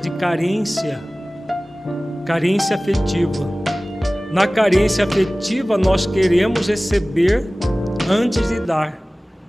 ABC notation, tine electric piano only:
X:1
M:4/4
L:1/8
Q:"Swing 16ths" 1/4=83
K:Gm
V:1 name="Tine electric piano"
[D,CDFd]3 z2 [D,CDFd]2 z | [G,DFAB]3 z2 [G,DFAB]2 z | [G,DFAB]3 z2 [G,DFAc]2 [E,EF_G_d] |]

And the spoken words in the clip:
de carência, carência afetiva. Na carência afetiva, nós queremos receber antes de dar.